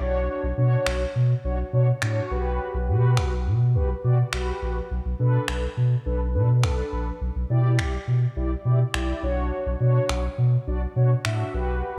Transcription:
0.00 0.28 B1 medium
0.00 0.46 D4 medium
0.00 0.46 F#4 medium
0.00 0.46 C#5 loud
0.43 0.53 B1 medium
0.57 0.76 B2 loud
0.57 1.03 D4 medium
0.57 1.03 F#4 medium
0.57 1.03 C#5 loud
0.86 1.05 B1 loud
0.86 finger snap loud
1.16 1.34 B2 loud
1.44 1.63 B1 loud
1.44 1.58 D4 medium
1.44 1.58 F#4 medium
1.44 1.59 C#5 medium
1.73 1.92 B2 loud
1.73 1.87 D4 medium
1.73 1.87 F#4 medium
1.73 1.87 C#5 loud
2.02 2.21 A2 medium
2.02 2.31 D4 medium
2.02 2.29 F#4 medium
2.02 2.31 C#5 medium
2.02 finger snap loud
2.30 2.59 B1 medium
2.30 2.77 F#4 medium
2.30 2.77 G4 medium
2.30 2.77 B4 loud
2.74 2.90 B1 loud
2.88 3.19 B2 loud
2.88 3.33 F#4 medium
2.88 3.34 G4 medium
2.88 3.34 B4 loud
3.17 3.48 B1 loud
3.17 finger snap loud
3.46 3.77 B2 loud
3.75 3.94 B1 loud
3.75 3.89 F#4 medium
3.75 3.89 G4 medium
3.75 3.89 B4 loud
4.04 4.23 B2 loud
4.04 4.18 F#4 medium
4.04 4.18 G4 medium
4.04 4.18 D5 loud
4.33 4.52 B1 medium
4.33 4.78 F#4 medium
4.33 4.78 G4 medium
4.33 4.78 B4 medium
4.33 finger snap loud
4.62 4.81 A#1 medium
4.91 5.00 B1 loud
5.05 5.14 B1 medium
5.19 5.38 B2 medium
5.19 5.64 D4 medium
5.19 5.64 A4 medium
5.19 5.65 B4 loud
5.48 5.67 B1 loud
5.48 finger snap loud
5.77 5.96 B2 medium
6.06 6.36 B1 loud
6.06 6.20 D4 medium
6.06 6.20 A4 medium
6.06 6.20 B4 loud
6.34 6.65 B2 loud
6.34 6.48 D4 medium
6.34 6.49 A4 medium
6.34 6.49 B4 loud
6.63 6.82 B1 medium
6.63 7.08 D4 medium
6.63 7.09 A4 medium
6.63 7.09 B4 medium
6.63 finger snap loud
6.92 7.11 A#1 medium
7.21 7.30 B1 medium
7.36 7.45 B1 medium
7.50 7.80 B2 medium
7.50 7.95 E4 medium
7.50 7.95 G4 medium
7.50 7.95 D5 loud
7.79 7.97 B1 loud
7.79 finger snap loud
8.08 8.26 B2 medium
8.36 8.55 B1 loud
8.36 8.50 E4 medium
8.36 8.50 G4 medium
8.36 8.51 D5 medium
8.65 8.84 B2 loud
8.65 8.79 E4 medium
8.65 8.79 G4 medium
8.65 8.79 D5 medium
8.94 9.13 B1 loud
8.94 9.23 E4 medium
8.94 9.23 G4 medium
8.94 9.23 D5 loud
8.94 finger snap loud
9.23 9.51 B1 medium
9.23 9.69 D4 medium
9.23 9.69 F#4 medium
9.23 9.69 C#5 loud
9.66 9.76 B1 loud
9.80 9.99 B2 loud
9.80 10.26 D4 medium
9.80 10.26 F#4 medium
9.80 10.26 C#5 loud
10.09 10.28 B1 loud
10.09 finger snap loud
10.38 10.57 B2 loud
10.67 10.86 B1 loud
10.67 10.81 D4 medium
10.67 10.81 F#4 medium
10.67 10.82 D5 medium
10.96 11.15 B2 loud
10.96 11.10 D4 medium
10.96 11.10 F#4 medium
10.96 11.10 C#5 loud
11.25 11.44 A2 medium
11.25 11.54 D4 medium
11.25 11.52 F#4 medium
11.25 11.54 E5 medium
11.25 finger snap loud
11.53 11.82 B1 medium
11.53 11.98 F#4 medium
11.53 11.98 G4 medium
11.53 11.98 B4 loud

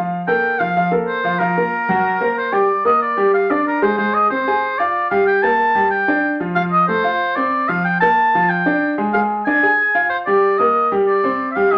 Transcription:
0.00 0.21 F3 medium
0.00 0.21 F4 medium
0.00 0.21 F5 medium
0.28 0.54 A#3 medium
0.28 0.54 A4 medium
0.28 0.54 A#4 medium
0.28 0.61 G5 loud
0.59 0.73 F3 medium
0.59 0.73 F4 medium
0.59 0.91 F5 medium
0.59 0.73 F5 medium
0.76 0.89 F3 medium
0.76 0.89 F4 medium
0.76 0.90 F5 medium
0.91 1.18 A#3 medium
0.91 1.18 A4 medium
0.91 1.18 A#4 medium
1.07 1.40 C5 medium
1.24 1.37 F3 medium
1.24 1.37 F4 medium
1.24 1.38 F5 medium
1.38 1.53 F3 medium
1.38 1.53 F4 medium
1.38 2.36 A#4 medium
1.38 1.54 F5 medium
1.57 1.83 A#3 medium
1.57 1.83 F4 medium
1.57 1.83 A#4 medium
1.89 2.15 F#3 medium
1.89 2.15 F#4 medium
1.89 2.15 F#5 medium
2.20 2.47 A#3 medium
2.20 2.47 A#4 medium
2.20 2.47 C5 medium
2.38 2.54 C5 medium
2.52 2.66 G3 medium
2.52 2.66 G4 medium
2.52 2.85 D5 medium
2.52 2.66 G5 medium
2.85 3.11 A#3 medium
2.85 3.12 A#4 medium
2.85 3.00 D#5 medium
3.02 3.32 D5 medium
3.17 3.44 G3 medium
3.17 3.44 G4 medium
3.34 3.52 F5 medium
3.50 3.76 D4 medium
3.50 3.66 D5 medium
3.50 3.77 D5 medium
3.67 3.81 A#4 medium
3.82 3.95 G#3 medium
3.82 3.95 G#4 medium
3.82 3.97 C5 medium
3.97 4.25 G#3 medium
3.97 4.25 G#4 medium
3.97 4.15 C5 medium
4.14 4.29 D#5 medium
4.30 4.43 C4 medium
4.30 4.80 C5 medium
4.30 4.44 C5 medium
4.47 4.73 G#4 medium
4.47 4.74 G#5 medium
4.79 5.06 F4 medium
4.79 5.10 D5 loud
4.79 5.06 F5 medium
5.10 5.38 G3 medium
5.10 5.38 G4 medium
5.10 5.26 F5 medium
5.27 5.44 G5 loud
5.42 5.70 A#3 medium
5.42 5.70 A#4 medium
5.42 5.90 A5 loud
5.75 6.02 G3 medium
5.75 6.02 G4 medium
5.91 6.36 G5 medium
6.08 6.34 D4 medium
6.08 6.34 D5 medium
6.40 6.53 F3 medium
6.40 6.53 F4 medium
6.55 6.83 F3 medium
6.55 6.83 F4 medium
6.55 6.63 F5 medium
6.71 6.87 D#5 medium
6.87 7.01 A3 medium
6.87 7.02 A4 medium
6.87 7.37 C5 medium
7.04 7.31 F4 medium
7.04 7.31 F5 medium
7.36 7.63 C4 medium
7.36 7.63 C5 medium
7.36 7.70 D5 medium
7.69 7.95 F3 medium
7.69 7.95 F4 medium
7.69 7.84 F5 medium
7.84 8.00 G5 loud
8.00 8.28 A#3 medium
8.00 8.28 A#4 medium
8.00 8.50 A5 loud
8.35 8.61 F3 medium
8.35 8.61 F4 medium
8.49 8.98 G5 medium
8.66 8.92 D4 medium
8.66 8.92 D5 medium
8.98 9.11 G#3 medium
8.98 9.11 G#4 medium
9.13 9.41 G#3 medium
9.13 9.41 G#4 medium
9.13 9.21 F5 medium
9.45 9.60 D4 medium
9.45 9.60 D5 medium
9.45 10.06 G#5 medium
9.63 9.89 G#4 medium
9.63 9.89 G#5 medium
9.95 10.21 F4 medium
9.95 10.21 F5 medium
10.09 10.17 C5 medium
10.26 10.53 G3 medium
10.26 10.53 G4 medium
10.26 10.59 D5 medium
10.58 10.86 A#3 medium
10.58 10.86 A#4 medium
10.58 10.90 D#5 medium
10.91 11.18 G3 medium
10.91 11.18 G4 medium
11.06 11.48 D5 medium
11.24 11.50 C4 medium
11.24 11.50 C5 medium
11.51 11.57 E5 medium
11.55 11.69 G3 medium
11.55 11.69 G4 medium
11.55 11.73 F5 medium
11.71 11.78 G3 medium
11.71 11.78 G4 medium
11.71 11.78 D#5 medium

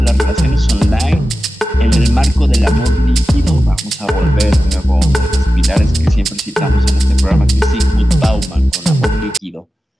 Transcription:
0.00 0.31 C2 medium
0.07 shaker medium
0.20 cross-stick medium
0.20 shaker soft
0.37 0.47 C2 medium
0.37 mid tom medium
0.37 shaker soft
0.51 0.75 A#1 medium
0.69 shaker medium
0.81 1.14 D#2 medium
0.81 kick loud
0.81 shaker soft
1.00 shaker soft
1.12 1.26 G1 medium
1.12 kick medium
1.12 mid tom medium
1.31 shaker medium
1.44 shaker soft
1.61 cross-stick medium
1.61 shaker soft
1.73 2.31 C2 medium
1.92 mid tom medium
1.92 shaker medium
2.05 shaker soft
2.24 shaker soft
2.35 2.77 C2 loud
2.54 shaker medium
2.67 cross-stick medium
2.67 mid tom medium
2.67 shaker medium
2.85 2.95 C2 medium
2.85 shaker soft
2.98 3.22 A#1 medium
3.16 shaker medium
3.29 3.61 D#2 medium
3.29 kick loud
3.29 shaker soft
3.47 mid tom medium
3.47 shaker soft
3.60 3.73 G1 loud
3.78 shaker medium
3.91 shaker medium
4.09 kick medium
4.09 cross-stick medium
4.09 shaker soft
4.22 4.78 C2 medium
4.22 mid tom medium
4.40 shaker medium
4.53 kick loud
4.53 shaker medium
4.71 shaker soft
4.84 5.25 C2 loud
5.02 mid tom medium
5.02 shaker medium
5.15 cross-stick medium
5.15 shaker medium
5.32 5.42 C2 medium
5.32 shaker soft
5.46 5.70 A#1 medium
5.64 shaker medium
5.76 6.09 D#2 medium
5.76 kick loud
5.76 mid tom medium
5.76 shaker soft
5.95 shaker soft
6.07 6.21 G1 medium
6.07 kick medium
6.26 shaker medium
6.39 shaker medium
6.56 cross-stick medium
6.56 mid tom medium
6.56 shaker soft
6.69 7.26 C2 medium
6.88 shaker medium
7.00 shaker medium
7.18 shaker soft
7.31 7.73 C2 medium
7.31 mid tom medium
7.49 shaker medium
7.62 cross-stick medium
7.62 shaker medium
7.79 7.89 C2 medium
7.79 shaker soft
7.92 8.17 A#1 medium
8.11 mid tom medium
8.11 shaker medium
8.24 8.37 A#1 loud
8.24 kick loud
8.24 shaker soft
8.42 shaker soft
8.55 8.68 C2 loud
8.73 shaker medium
8.86 mid tom medium
8.86 shaker medium
9.04 kick medium
9.04 cross-stick medium
9.04 shaker soft

